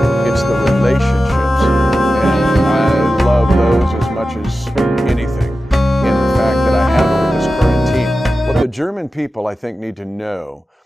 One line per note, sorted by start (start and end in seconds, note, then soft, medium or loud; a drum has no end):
0.00 0.63 A#1 loud
0.00 0.74 C#3 medium
0.00 0.74 G3 medium
0.00 0.75 A#3 medium
0.00 0.99 C#4 medium
0.00 0.76 F4 medium
0.00 0.75 C5 medium
0.00 cajon bass loud
0.35 cajon bass medium
0.66 1.26 C2 loud
0.66 cajon slap loud
0.86 cajon slap soft
0.97 1.34 A#3 medium
0.97 cajon slap soft
1.29 1.90 C#2 loud
1.29 4.47 C4 medium
1.29 cajon bass loud
1.29 cajon slap medium
1.59 2.08 C#3 medium
1.59 2.09 G3 medium
1.59 2.09 A#3 medium
1.59 2.10 C4 medium
1.63 2.10 F4 medium
1.92 2.42 C#2 medium
1.92 cajon slap medium
2.22 2.52 C#3 medium
2.22 2.53 F3 medium
2.22 2.54 G3 medium
2.22 2.55 C4 medium
2.22 2.33 D4 medium
2.32 2.56 D#4 loud
2.44 muted upright bass stroke soft
2.54 3.16 D#2 loud
2.54 3.03 C#3 medium
2.54 3.03 F3 medium
2.54 3.04 G3 medium
2.54 3.04 C4 medium
2.54 cajon bass loud
2.58 3.05 D#4 loud
2.88 cajon bass medium
3.18 3.49 C2 loud
3.18 cajon slap loud
3.39 cajon slap soft
3.49 3.81 C#2 loud
3.49 3.74 C#3 medium
3.49 3.75 F3 medium
3.49 3.75 G3 medium
3.49 3.76 C4 medium
3.49 3.76 F4 medium
3.49 cajon bass medium
3.72 cajon bass medium
3.81 4.42 D#2 loud
4.01 cajon bass loud
4.15 cajon slap soft
4.44 4.94 A#1 loud
4.44 cajon slap soft
4.67 cajon slap medium
4.75 5.08 C#3 medium
4.75 5.08 G#3 medium
4.75 5.09 A#3 medium
4.75 5.09 C4 medium
4.75 5.10 F4 medium
4.75 cajon slap loud
4.96 muted upright bass stroke soft
4.96 cajon slap medium
5.09 5.69 A#1 loud
5.09 cajon bass loud
5.41 cajon bass medium
5.71 6.31 C2 medium
5.71 6.05 C#4 medium
5.71 cajon slap loud
5.93 cajon slap soft
6.02 6.93 C3 medium
6.02 6.93 G3 medium
6.02 6.94 A#3 medium
6.02 6.89 C4 loud
6.02 6.94 C4 medium
6.02 cajon slap soft
6.06 6.95 F4 medium
6.35 6.95 C#2 medium
6.35 cajon bass medium
6.35 cajon slap medium
6.88 7.33 E4 loud
6.96 7.47 F#1 medium
6.96 7.45 E3 medium
6.96 7.45 G3 medium
6.96 7.46 A#3 medium
6.96 7.47 C#4 medium
6.96 7.47 F#4 medium
6.96 cajon slap loud
7.30 8.63 D#4 medium
7.30 cajon slap soft
7.50 muted upright bass stroke soft
7.60 8.21 B1 loud
7.60 7.85 D#3 medium
7.60 7.86 A#3 medium
7.60 7.86 B3 medium
7.60 7.87 C#4 medium
7.60 7.87 F#4 medium
7.60 cajon bass loud
7.93 cajon bass medium
8.25 8.63 A#1 loud
8.25 cajon slap loud
8.45 cajon slap soft
8.54 8.63 D#3 medium
8.54 8.63 A#3 medium
8.54 8.63 B3 medium
8.54 8.63 C#4 medium
8.54 8.63 F4 medium
8.54 cajon bass medium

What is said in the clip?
It's the relationships. And I love those as much as anything. And the fact that I have it with this current team. What the German people, I think, need to know